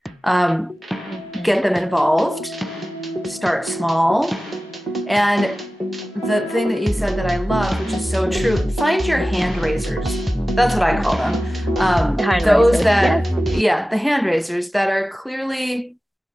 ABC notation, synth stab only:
X:1
M:4/4
L:1/16
Q:"Swing 16ths" 1/4=141
K:Em
V:1 name="Synth stab"
z2 [G,B,EF] z3 [G,B,EF] z3 [G,B,EF]2 z [G,B,EF] [G,B,EF]2 | z2 [G,B,EF] z3 [G,B,EF] z3 [G,B,EF]2 z [G,B,EF] [G,B,EF]2 | z2 [G,B,EF] z3 [G,B,EF] z3 [G,B,EF]2 z [G,B,EF] [G,B,EF]2 | z2 [G,B,EF] z3 [G,B,EF] z3 [G,B,EF]2 z [G,B,EF] [G,B,EF]2 |
z2 [G,B,EF] z3 [G,B,EF] z3 [G,B,EF]2 z [G,B,EF] [G,B,EF]2 | z2 [G,B,EF] z3 [G,B,EF] z3 [G,B,EF]2 z [G,B,EF] [G,B,EF]2 | z2 [G,B,EF] z3 [G,B,EF] z3 [G,B,EF]2 z [G,B,EF] [G,B,EF]2 | z2 [G,B,EF] z3 [G,B,EF] z3 [G,B,EF]2 z [G,B,EF] [G,B,EF]2 |]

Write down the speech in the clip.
Um, mm-hmm. get them involved, start small. And the thing that you said that I loved, which is so true, find your hand raisers. That's what I call them. Um, those raisers, that, yeah, the hand raisers that are clearly